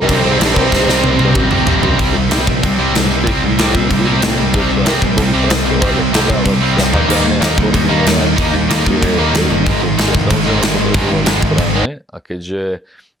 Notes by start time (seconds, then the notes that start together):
Already playing: C3 G3 C4
0.05 C2 C3 G3 C4 D4 D#4 D5, kick
0.09 crash
0.15 C4 C5
0.23 C2 C3 G3 C4 D#4
0.39 A#1 C3 G3 C4 D4 D#4 D5, snare, crash
0.55 C2 C3 G3 C4 D#4 C5, kick
0.71 C2 C3 G3 C4 D#4, kick, snare
0.87 C2 C3 G3 C4 D#4, snare
1.03 C2 C3 G3 C4 D#4, high tom
1.19 C2 C3 G3 C4 D#4, high tom
1.35 C2 C3 G3 C4 D#4, kick, mid tom
1.50 C2 C3 G3 C4 D#4, mid tom
1.66 A#1 C3 G3 C4 D#4, floor tom
1.83 C2 C3 G3 C4 D#4, floor tom
1.99 C2 C3 G3 C4, kick, crash
2.15 C3 G3
2.30 C2 C3 G3 C4, snare, crash
2.47 A#1 C3 G3 C4, kick
2.63 C2 C3 G3 C4, kick, crash
2.79 C2 C3 G3 C4
2.94 C2 C3 G3 C4, snare, crash
3.10 C3 G3 C4
3.26 C2 C3 G3 C4, kick, crash
3.42 C2 C3 G3
3.58 C2 C3 G3 C4, snare, crash
3.74 C3 G3 C4, kick
3.89 C2 C3 G3 C4, kick, crash
4.05 C3 G3 C4
4.21 C2 C3 G3 C4, snare, crash
4.38 C2 C3 G3 C4
4.53 C2 C3 G3 C4, kick, crash
4.69 C3 G3
4.85 C2 C3 G3 C4, snare, crash
5.01 A#1 C3 G3 C4, kick
5.17 C2 C3 G3 C4, kick, crash
5.33 C2 C3 G3 C4
5.50 C2 C3 G3 C4, snare, crash
5.65 C3 G3 C4
5.80 C2 C3 G3 C4, kick, crash
5.97 C2 C3 G3
6.13 C2 C3 G3 C4, snare, crash
6.28 C3 G3 C4, kick
6.45 C2 C3 G3 C4, kick, crash
6.61 C3 G3 C4
6.77 C2 C3 G3 C4, snare
6.93 D#2 D#3 G3 A#3 D#4, floor tom
7.09 D#2 D#3 G3 A#3 D#4, splash, crash
7.25 D#3 G3 A#3
7.41 D#2 D#3 G3 A#3 D#4, snare, crash
7.57 C2 D#3 G3 A#3 D#4, kick
7.73 D#2 D#3 G3 A#3 D#4, kick, crash
7.89 D#2 D#3 G3 A#3 D#4
8.05 D#2 D#3 G3 A#3 D#4, snare, crash
8.21 D#3 G3 A#3 D#4
8.36 D#2 D#3 G3 A#3 D#4, kick, crash
8.52 D#2 D#3 G3 A#3
8.68 D#2 D#3 G3 A#3 D#4, snare, crash
8.86 D#3 G3 A#3 D#4, kick
9.02 D#2 D#3 G3 A#3 D#4, kick, crash
9.18 D#3 G3 A#3 D#4
9.33 D#2 D#3 G3 A#3 D#4, snare, crash
9.50 G1 D#3 G3 A#3 D#4
9.66 G#2 D#3 G#3, kick, crash
9.82 G#2 D#3
9.97 G#1 G#2 D#3 G#3, snare, crash
10.14 F1 G#2 D#3 G#3, kick
10.30 G#1 G#2 D#3 G#3, kick, crash
10.46 G#1 G#2 D#3 G#3
10.62 G#1 G#2 D#3 G#3, snare, crash
10.78 G#2 D#3 G#3
10.93 G#1 G#2 D#3 G#3, kick, crash
11.09 G#1 G#2 D#3
11.25 G#1 G#2 D#3 G#3, snare, crash
11.41 G#2 D#3 G#3, kick
11.58 G#1 G#2 D#3 G#3, kick, crash
11.74 G#2 D#3 G#3